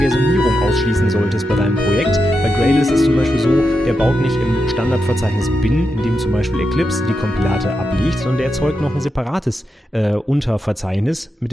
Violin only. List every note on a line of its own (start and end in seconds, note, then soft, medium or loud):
0.00 0.12 G#5 medium
0.11 0.37 A#5 loud
0.38 0.69 B5 medium
0.67 0.95 A#5 medium
1.50 1.62 B4 medium
1.77 2.06 D#5 loud
2.04 2.34 E5 loud
2.32 2.89 F#5 loud
2.88 3.15 D#5 medium
3.16 3.46 D#5 medium
3.44 3.99 C#5 medium
3.99 5.36 B4 medium
5.97 6.26 B4 medium
6.25 6.84 A#4 medium
6.82 7.11 C#5 medium
7.09 7.37 D#5 medium
7.38 7.65 F#5 medium
7.64 7.93 E5 medium
7.92 8.22 D#5 medium
8.21 8.79 C#5 medium
8.77 9.08 B4 medium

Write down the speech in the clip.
Versionierung ausschließen solltest bei deinem Projekt. Bei Gradle ist es zum Beispiel so, der baut nicht im Standardverzeichnis bin, in dem zum Beispiel Eclipse die Kompilate ablegt, sondern der erzeugt noch ein separates äh, Unterverzeichnis mit